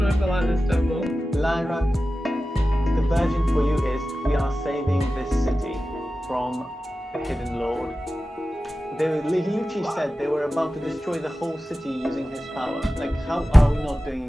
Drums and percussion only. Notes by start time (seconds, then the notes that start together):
0.11 kick, cross-stick, cabasa
0.72 kick, cabasa
1.33 kick, cabasa
1.94 kick, cabasa
2.25 low woodblock
2.56 kick, cross-stick, cabasa
3.16 kick, cabasa
3.48 cabasa
3.78 kick, cabasa
4.09 cabasa
4.25 low woodblock
4.39 kick, cabasa
5.01 kick, cross-stick, cabasa
5.32 cabasa
5.48 low woodblock
5.62 cabasa
6.23 cabasa
6.53 cabasa
6.84 cabasa
7.15 low woodblock
7.46 cabasa
8.07 cabasa
8.69 cabasa
8.99 cabasa
9.29 cabasa
9.90 cabasa
10.52 cabasa
11.13 cabasa
11.43 cabasa
11.74 cabasa
12.05 low woodblock
12.35 cabasa
12.97 cabasa
13.59 cabasa
13.88 cabasa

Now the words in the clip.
know if I like this devil. Lyra, the version for you is we are saving this city from the Hidden Lord. They were, he literally said they were about to destroy the whole city using his power. Like, how are we not doing